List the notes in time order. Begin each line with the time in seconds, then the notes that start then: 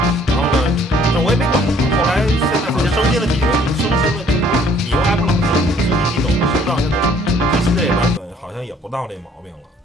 Already playing: A#1
0.03 F3, muted clean electric guitar stroke, open hi-hat, low conga, shekere
0.17 muted clean electric guitar stroke, closed hi-hat, shekere
0.28 C2 D3 D#3 A#3 D4 G4, kick, closed hi-hat, high conga, shekere
0.42 A#3 D4 D#4 G4, high conga, shekere
0.52 C2 C3, muted clean electric guitar stroke, kick, snare, closed hi-hat, high conga, shekere
0.66 F3, muted clean electric guitar stroke, snare, shekere
0.77 muted clean electric guitar stroke, closed hi-hat, high conga, shekere
0.91 A#1 D#3 A#3 D4 D#4 G4, muted clean electric guitar stroke, kick, shekere
1.03 D#3 A#3 D4 G4, closed hi-hat, low conga, shekere
1.16 F3 A#3 D4 G4, shekere
1.28 A#1 F3, closed hi-hat, high conga, low conga, shekere
1.40 A#3 D4 D#4 G4, muted clean electric guitar stroke, shekere
1.53 G2 D3 D#3 A#3 D4, snare, closed hi-hat, high conga, shekere
1.57 G4
1.66 muted clean electric guitar stroke, kick, snare, closed hi-hat, shekere
1.78 C2 C3 D#3 A#3 D4 G4, closed hi-hat, high conga, shekere
1.91 A#1 D3 A#3 D4 D#4 G4, closed hi-hat, shekere
2.03 muted fingered electric bass stroke, muted clean electric guitar stroke, open hi-hat, low conga, shekere
2.16 C2 C3, muted clean electric guitar stroke, shekere
2.28 D#3 A#3 G4, muted clean electric guitar stroke, kick, closed hi-hat, shekere
2.41 D3 A#3 D4 D#4 G4, high conga, shekere
2.54 muted clean electric guitar stroke, snare, closed hi-hat, high conga, shekere
2.68 C3, muted clean electric guitar stroke, closed hi-hat, shekere
2.77 C2 D3, muted clean electric guitar stroke, closed hi-hat, high conga, shekere
2.91 A#3 D4 D#4 G4, muted clean electric guitar stroke, kick, shekere
3.02 C2 D#3 F3 A#3 D4 G4, snare, open hi-hat, high conga, low conga, shekere
3.17 A#3 D4, shekere
3.26 C2, closed hi-hat, shekere
3.30 D#3
3.41 C3 A#3 D4 D#4 G4, muted clean electric guitar stroke, kick, shekere
3.51 C2 D#3, snare, closed hi-hat, high conga, shekere
3.55 A#3 D4 G4
3.66 D#3, muted clean electric guitar stroke, kick, snare, shekere
3.78 D#3 A#3 D4 G4, closed hi-hat, high conga, shekere
3.90 C2 F3 A#3 D4 D#4 A#4, shekere
4.03 D#3, muted clean electric guitar stroke, kick, snare, closed hi-hat, low conga, shekere
4.16 muted clean electric guitar stroke, closed hi-hat, shekere
4.28 A#1 D3 F3 G#3 D4, kick, closed hi-hat, shekere
4.42 C4 D4 F4 G#4, high conga, shekere
4.53 A#1 C3, muted clean electric guitar stroke, kick, snare, closed hi-hat, high conga, shekere
4.67 F3, muted clean electric guitar stroke, shekere
4.79 muted clean electric guitar stroke, closed hi-hat, high conga, shekere
4.91 G#1 D3 C4 D4 F4 G#4, muted clean electric guitar stroke, kick, shekere
5.04 F3 G#3 D4, closed hi-hat, high conga, low conga, shekere
5.17 F3 G#3 D4, shekere
5.27 G#1 F3, closed hi-hat, high conga, low conga, shekere
5.42 C4 D4 F4 G#4, muted clean electric guitar stroke, snare, shekere
5.52 F2 F3 G#3, closed hi-hat, high conga, shekere
5.56 D3 D4, snare
5.67 muted clean electric guitar stroke, kick, snare, closed hi-hat, shekere
5.77 A#1 F3 G#3 D4, muted clean electric guitar stroke, closed hi-hat, high conga, shekere
5.91 G#1 D3 C4 D4 F4 G#4, closed hi-hat, shekere
6.04 muted clean electric guitar stroke, open hi-hat, low conga, shekere
6.16 A#1 C3, muted clean electric guitar stroke, snare, shekere
6.28 F3 G#3 D4, kick, closed hi-hat, high conga, shekere
6.41 D3 C4 D4 F4 G#4, high conga, shekere
6.53 muted clean electric guitar stroke, kick, snare, closed hi-hat, high conga, shekere
6.66 C3, muted clean electric guitar stroke, closed hi-hat, shekere
6.78 A#1 D3, muted clean electric guitar stroke, closed hi-hat, high conga, shekere
6.90 C4 D4 F4 G4, muted clean electric guitar stroke, kick, shekere
7.02 A#1 F3 G#3 D4, closed hi-hat, low conga, shekere
7.16 G#3, muted clean electric guitar stroke, shekere
7.27 A#1 F3, closed hi-hat, high conga, low conga, shekere
7.40 D3 C4 D4 F4 G#4, muted clean electric guitar stroke, shekere
7.52 A#1 F3 G#3 D4, snare, closed hi-hat, high conga, shekere
7.65 F3, muted clean electric guitar stroke, kick, snare, shekere
7.77 F3 G#3 D4, closed hi-hat, high conga, shekere
7.89 A#1 G3 C4 D4 F4 G#4, shekere
8.02 F3, muted clean electric guitar stroke, open hi-hat, low conga, shekere